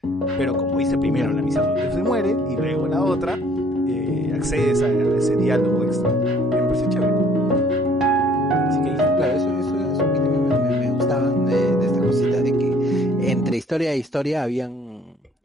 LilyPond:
\new Staff \with { instrumentName = "Felt piano" } { \time 3/4 \key fis \major \tempo 4 = 121 << { r2. | dis''4 cis''4 ais'4 | fis'2~ fis'8 r8 | gis'4 ais'4 b'4 |
cis''4 dis''4 dis''4 | cis''4 gis''4 fis''4 | dis''2 cis''4 | dis''4 cis''4 b'4 |
gis'4 fis'4 r4 | } \\ { \tuplet 3/2 { fis,8 cis''8 cis'8 cis''8 cis'8 cis8 dis8 cis8 cis'8 } | \tuplet 3/2 { fis,8 fis'8 cis'8 fis'8 cis'8 cis8 dis8 cis8 cis'8 } | \tuplet 3/2 { fis,8 fis'8 cis'8 fis'8 cis'8 cis8 dis8 cis8 cis'8 } | \tuplet 3/2 { b,8 fis'8 dis'8 fis'8 dis'8 fis8 gis8 fis8 dis'8 } |
\tuplet 3/2 { b,8 fis'8 dis'8 fis'8 dis'8 fis8 gis8 fis8 dis'8 } | \tuplet 3/2 { fis,8 fis'8 cis'8 fis'8 cis'8 cis8 dis8 cis8 cis'8 } | \tuplet 3/2 { fis,8 fis'8 cis'8 fis'8 cis'8 cis8 dis8 cis8 cis'8 } | \tuplet 3/2 { b,8 fis'8 cis'8 fis'8 cis'8 fis8 gis8 fis8 cis'8 } |
\tuplet 3/2 { b,8 fis'8 cis'8~ cis'8 cis'8 fis8 gis8 fis8 cis'8 } | } >> }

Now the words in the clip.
Pero como hice primero la misión donde se muere y luego la otra, eh, accedes a, ese diálogo extra, ¿no? Que me pareció chévere. Así que Claro, eso, eso, a mí también me, me, gustaban de, de, estas cositas de que entre historia e historia habían,